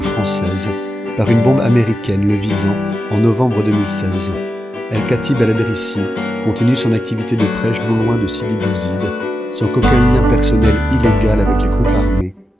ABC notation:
X:1
M:6/8
L:1/16
Q:3/8=49
K:G
V:1 name="Felt piano"
z12 | z12 | z12 | z12 |
B,2 D2 A2 D2 B,2 D2 |]
V:2 name="Steel-string acoustic guitar"
[G,,D,G,B,DG]2 [G,B,DG] [G,B,DG]2 [G,B,DG] [G,,D,G,B,DG]2 [G,B,DG] [G,B,DG]2 [G,B,DG] | [G,,E,G,B,EG]2 [G,B,EG] [G,B,EG]2 [G,B,EG] [G,,E,G,B,EG]2 [G,B,EG] [G,B,EG]2 [G,B,EG] | [G,,E,^A,^CF^A]2 [A,CFA] [A,CFA]2 [A,CFA] [G,,E,A,CFA]2 [A,CFA] [A,CFA]2 [A,CFA] | [G,,F,A,DFB]2 [A,DFB] [A,DFB]2 [A,DFB] [G,,F,A,DFB]2 [A,DFB] [A,DFB]2 [A,DFB] |
[G,,D,A,B,DB]4 [A,B,DB]2 [G,,D,A,B,DB]4 [A,B,DB]2 |]
V:3 name="Upright bass" clef=bass
z12 | z12 | z12 | z12 |
G,,,4 D,,2 G,,,6 |]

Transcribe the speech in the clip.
française, par une bombe américaine le visant en novembre 2016. El-Khatib al-Adrissi continue son activité de prêche non loin de Sidi Bouzid, sans qu'aucun lien personnel illégal avec les groupes armés